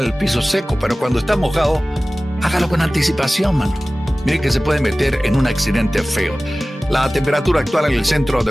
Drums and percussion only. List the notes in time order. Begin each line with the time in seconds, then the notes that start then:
0.06 kick, closed hi-hat
0.27 closed hi-hat, open hi-hat
0.34 closed hi-hat
0.41 closed hi-hat
0.48 closed hi-hat
0.69 kick, closed hi-hat
0.90 snare, closed hi-hat
1.01 cross-stick
1.12 kick
1.33 closed hi-hat
1.54 closed hi-hat
1.64 kick, snare
1.75 kick, closed hi-hat
1.96 kick, closed hi-hat
2.01 closed hi-hat
2.07 closed hi-hat
2.12 closed hi-hat
2.17 closed hi-hat
2.60 snare, closed hi-hat
2.70 cross-stick
2.81 closed hi-hat
3.02 closed hi-hat
3.23 snare, closed hi-hat
3.44 kick, closed hi-hat
3.65 kick, closed hi-hat, open hi-hat
3.70 closed hi-hat
3.76 closed hi-hat
3.81 closed hi-hat
3.86 closed hi-hat
4.07 kick, closed hi-hat
4.18 closed hi-hat
4.29 snare, closed hi-hat
4.39 cross-stick
4.50 kick, cross-stick
4.71 closed hi-hat
4.78 closed hi-hat
4.85 closed hi-hat
4.92 closed hi-hat
5.02 kick, snare
5.13 kick, closed hi-hat
5.34 kick, closed hi-hat
5.39 closed hi-hat
5.45 closed hi-hat
5.50 closed hi-hat
5.55 closed hi-hat
5.98 snare, closed hi-hat
6.08 cross-stick
6.19 closed hi-hat
6.40 closed hi-hat
6.61 snare, closed hi-hat
6.82 kick, closed hi-hat
7.03 closed hi-hat, open hi-hat
7.10 closed hi-hat
7.17 closed hi-hat
7.24 closed hi-hat
7.45 kick, closed hi-hat
7.66 snare, closed hi-hat
7.77 cross-stick
7.88 kick
8.09 closed hi-hat
8.30 closed hi-hat
8.40 kick, snare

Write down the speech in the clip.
el piso seco, pero cuando está mojado, hágalo con anticipación, mano. Mire que se puede meter en un accidente feo. La temperatura actual en el centro de